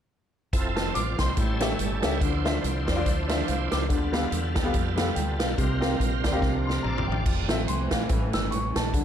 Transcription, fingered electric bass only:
0.54 F1
0.95 A1
1.19 C2
1.38 A1
1.79 G1
2.04 C#2
2.21 D2
2.64 C2
2.89 E2
3.06 D2
3.49 C2
3.72 C#2
3.90 D2
4.32 E2
4.57 D2
4.75 F2
5.16 D2
5.41 B1
5.59 C2
6.00 A#1
6.25 D2
6.42 C2
6.84 A#1
7.08 A1
7.26 F1
7.50 A1
7.68 C2
7.92 A#1
8.10 A1
8.34 G1
8.52 A1
8.76 A#1
8.94 D2

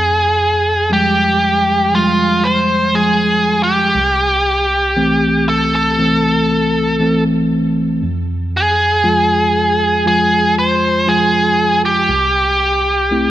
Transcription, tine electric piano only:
Already playing: F2
0.90 F3 G3 G#3
1.93 F3 G3 G#3
2.94 F3 G#3
3.95 C2
4.97 E3 A3 C4
5.99 E3 A3 C4
7.00 E3 A3 C4
8.03 F2
9.04 F3 G#3 F4
10.06 F3 G#3 F4
11.07 F3 G#3 F4
12.09 C2
13.11 A3 C4 E4

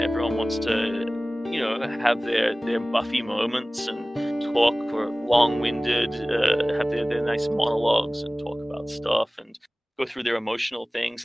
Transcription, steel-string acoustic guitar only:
Already playing: D3 A3 D4 E4
0.31 A3
0.68 D2 A#3
1.45 G4
1.83 D3 D4
2.23 G4
2.62 A#3
3.00 D2 A#3
3.78 G4
4.15 D3 D4
4.55 G4
4.92 A#3
5.31 D2 D3 A3
5.36 D4 F#4
6.47 A4
6.53 D5

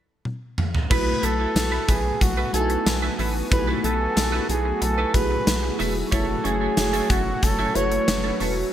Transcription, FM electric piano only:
0.90 A3 E4 F#4 B4
2.53 A3 D#4 F#4 G#5
2.60 E4
3.51 A3 E4 F#4 G4
3.59 G#5
5.14 A3 E4 F#4 G#4
6.12 A3 E4 F#4 C#5
7.74 A3 E4 F#4 B4

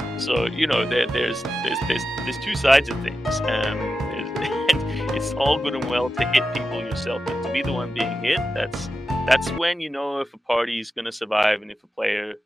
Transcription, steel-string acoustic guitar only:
0.00 G#2 D#3 G#3 C4 D#4 G#4
0.17 G#3 C4 D#4 G#4
0.35 A#2 F3 C#4 F4 A#4
0.53 C#4 F4 A#4
0.71 A#2 F3 C#4 F4 A#4
0.90 C#4 F4 A#4
1.08 F3 C#4 F4 A#4
1.26 C#4 F4 A#4
1.44 A#2 F3 C#4 F4 A#4
1.62 C#4 F4 A#4
1.81 A#2 F3 C#4 F4 A#4
1.98 C#4 F4 A#4
2.17 A#2 F3 C#4 F4 A#4
2.35 C#4 F4 A#4
2.53 F3 C#4 F4 A#4
2.71 C#4 F4 A#4
2.90 A#2 F3 C#4 F4 A#4
3.08 C#4 F4 A#4
3.26 G#2 D#3 G#3 C4 D#4 G#4
3.44 G#3 C4 D#4 G#4
3.63 G#2 D#3 G#3 C4 D#4 G#4
3.81 G#3 C4 D#4 G#4
3.99 G#3 C4 D#4 G#4
4.17 G#3 C4 D#4 G#4
4.36 G#2 D#3 G#3 C4 D#4 G#4
4.54 G#3 C4 D#4 G#4
4.72 G#2 D#3 G#3 C4 D#4 G#4
4.90 G#3 C4 D#4 G#4
5.08 G#2 D#3 G#3 C4 D#4 G#4
5.27 G#3 C4 D#4 G#4
5.45 G#3 C4 D#4 G#4
5.63 G#3 C4 D#4 G#4
5.81 G#2 D#3 G#3 C4 D#4 G#4
6.00 G#3 C4 D#4 G#4
6.18 A#2 F3 C#4 F4 A#4
6.36 C#4 F4 A#4
6.54 A#2 F3 C#4 F4 A#4
6.72 C#4 F4 A#4
6.90 F3 C#4 F4 A#4
7.09 C#4 F4 A#4
7.27 A#2 F3 C#4 F4 A#4
7.45 C#4 F4 A#4
7.63 A#2 F3 C#4 F4 A#4
7.81 C#4 F4 A#4
8.00 A#2 F3 C#4 F4 A#4
8.18 C#4 F4 A#4
8.37 F3 C#4 F4 A#4
8.55 C#4 F4 A#4
8.74 A#2 F3 C#4 F4 A#4
8.91 C#4 F4 A#4
9.10 F2 C3 F3 C4 F4 A4
9.28 F3 C4 F4 A4
9.46 F2 C3 F3 C4 F4 A4

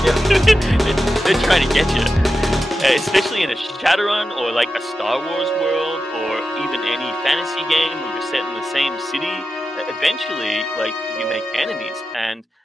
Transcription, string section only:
Already playing: D#4 F4 F#4 C#5
0.44 G#4
3.34 D#4 F4 F#4 C#5
9.16 D#5

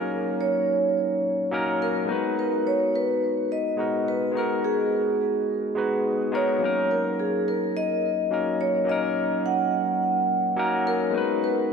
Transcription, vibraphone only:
Already playing: A#4
0.41 C#5
1.82 A#4
2.39 B4
2.67 C#5
2.96 B4
3.52 D#5
4.08 B4
4.37 A#4
4.64 G#4
6.35 C#5
6.91 A#4
7.19 G#4
7.48 A#4
7.77 D#5
8.61 C#5
8.89 D#5
9.46 F#5
10.87 A#4
11.44 B4

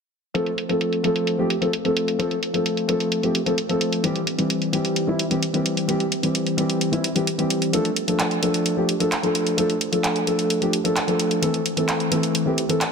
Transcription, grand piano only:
0.34 F3 A3 C4 A4
0.69 F3 A3 C4 A4
1.03 F3 A3 C4 A4
1.38 F3 A3 C4 G4
1.61 F3 A3 C4 A4
1.84 F3 A3 C4 A4
2.19 F3 A3 C4 A4
2.53 F3 A3 C4 A4
2.88 F3 A3 C4 A4
3.23 F3 A3 C4 G4
3.46 F3 A3 C4 A4
3.69 F3 A3 C4 A4
4.03 E3 G3 C4 G4
4.38 E3 G3 C4 G4
4.73 E3 G3 C4 G4
5.07 E3 G3 C4 E4
5.30 E3 G3 C4 G4
5.53 E3 G3 C4 G4
5.88 E3 G3 C4 G4
6.23 E3 G3 C4 G4
6.57 E3 G3 C4 G4
6.92 E3 G3 C4 E4
7.15 E3 G3 C4 G4
7.38 E3 G3 C4 G4
7.73 F3 A3 D4 A4
8.07 F3 A3 D4 A4
8.42 F3 A3 D4 A4
8.77 F3 A3 D4 G4
9.00 F3 A3 D4 A4
9.23 F3 A3 D4 A4
9.57 F3 A3 D4 A4
9.92 F3 A3 D4 A4
10.26 F3 A3 D4 A4
10.61 F3 A3 D4 G4
10.84 F3 A3 D4 A4
11.07 F3 A3 D4 A4
11.42 E3 A3 C4 A4
11.76 E3 A3 C4 A4
12.11 E3 A3 C4 A4
12.46 E3 A3 C4 G4
12.69 E3 A3 C4 A4

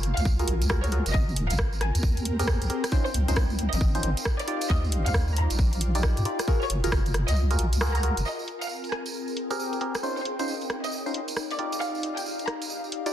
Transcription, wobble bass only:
Already playing: F#1
0.17 C#2
0.48 A#1
0.62 C#2
1.06 F#1
1.14 G#1
1.36 D#1
1.51 G#1
1.59 G#1
1.95 D#2
2.62 C2
3.14 C#2
3.28 C#2
3.36 C#2
3.73 G#1
4.03 G#1
4.70 D#2
4.92 A#1
5.06 D#2
5.14 D#2
5.51 A#1
6.17 G2
6.70 F#1
6.84 F#1
6.92 F#1
7.28 C#2
7.59 A#1
7.73 C#2
8.17 F#1

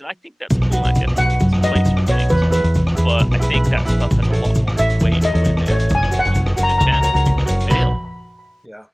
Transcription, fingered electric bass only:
0.51 B1
0.85 B1
1.18 B1
1.41 F#2
1.75 F#2
2.08 B1
2.30 E2
2.64 E2
2.98 E2
3.21 B1
3.54 B1
3.88 A#1
4.11 A1
4.45 A1
4.79 A1
5.01 E2
5.35 E2
5.68 A1
5.91 F#1
6.26 F#1
6.59 F#1
6.81 C#2
7.15 C#2
7.48 F#1
7.71 B1

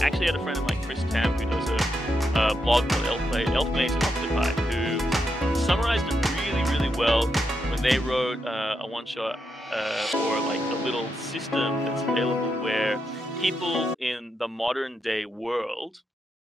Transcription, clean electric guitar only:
1.24 B3 E4 G#4 B4
1.38 muted clean electric guitar stroke
1.52 B3 E4 G#4 B4
1.66 B3 E4 G#4 B4
1.93 B3 E4 G#4 B4
2.07 B3 E4 G#4 B4
2.35 B3 E4 G#4 B4
2.63 muted clean electric guitar stroke
2.77 B3 E4 G#4 B4
2.91 muted clean electric guitar stroke
3.05 B3 E4 G#4 B4
3.19 B3 E4 G#4 B4
3.32 muted clean electric guitar stroke
3.46 B3 E4 G#4 B4
3.60 muted clean electric guitar stroke
3.74 B3 E4 G#4 B4
3.88 B3 E4 G#4 B4
4.02 muted clean electric guitar stroke
4.16 B3 E4 G#4 B4
4.30 B3 E4 G#4 B4
4.44 muted clean electric guitar stroke
4.57 B3 E4 G#4 B4
4.71 muted clean electric guitar stroke
4.85 muted clean electric guitar stroke
4.99 B3 E4 G#4 B4
5.13 muted clean electric guitar stroke
5.27 B3 E4 G#4 B4
5.41 B3 E4 G#4 C#5
5.55 muted clean electric guitar stroke
5.69 B3 E4 G#4 C#5
5.82 muted clean electric guitar stroke
5.96 B3 E4 G#4 C#5
6.10 B3 E4 G#4 C#5
6.38 B3 E4 G#4 C#5
6.52 B3 E4 G#4 C#5
6.94 muted clean electric guitar stroke
7.07 B3 E4 G#4 C#5
7.22 muted clean electric guitar stroke
7.35 muted clean electric guitar stroke
7.49 B3 E4 G#4 C#5
7.63 B3 E4 G#4 C#5

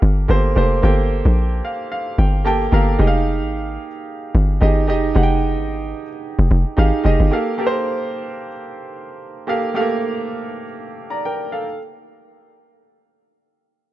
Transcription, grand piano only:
Already playing: A#3 G4 A4 F5
0.28 A#3 G4 A4 C5
0.55 A#3 G4 A4 C5
0.82 A#3 G4 A4 G5
1.65 F5
1.92 F5
2.19 G5
2.45 A#3 G4 A4 G5 A5
2.72 A#3 G4 A4 F5 A#5
2.99 D#4 G4 G#4 D#5
3.07 F5
4.61 D#4 G4 G#4 D#5
4.87 D#4 G4 G#4 D#5
5.14 D#4 G4 G#4 F#5
5.23 G5
6.77 D#4 G4 G#4 F5
7.04 D#4 G4 G#4 D#5
7.31 A#3 G4 A4 F5
7.58 A#3 G4 A4 A#4
7.67 C5
9.47 A#3 G4 A4 F5
9.74 A3 G4 A4 F5
9.81 A#3
11.10 D5 A#5
11.25 A#4 G5
11.52 A4 F5

